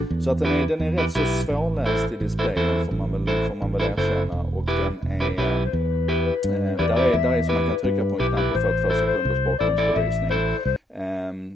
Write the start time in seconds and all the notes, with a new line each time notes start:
0.10 E2
0.45 E4 G4 B4
0.80 E2
0.98 E4 G4 B4
1.15 B1 E4 G4 B4
1.50 A1
1.86 E4 A4 C5
2.21 A1
2.39 E4 A4 C5
2.56 E2 E4 A4 C5
2.91 A1
3.27 E4 A4 C5
3.62 A1
3.80 E4 A4 C5
3.97 F#1 E4 A4 C5
4.32 E1
4.68 E4 G4 B4
5.02 E1
5.20 E4 G4 B4
5.38 B1 E4 G4 B4
5.66 C5
5.73 E2 B4
6.08 E4 G4 B4
6.26 B4
6.44 G2
6.78 E2 E4 G4 B4 D5
6.96 E4 G4 B4
7.13 E2 E5
7.48 E4 G4 B4
7.83 G2 B4
8.19 B1 E4 G4 B4
8.37 E4 G4 B4
8.54 A1 C5
8.90 E4 A4 C5
9.06 C5
9.25 C2
9.59 A1 E4 A4 C5 D5
9.78 E4 A4 D5
9.95 A1 E5
10.29 E4 A4 C5
10.65 C2 C5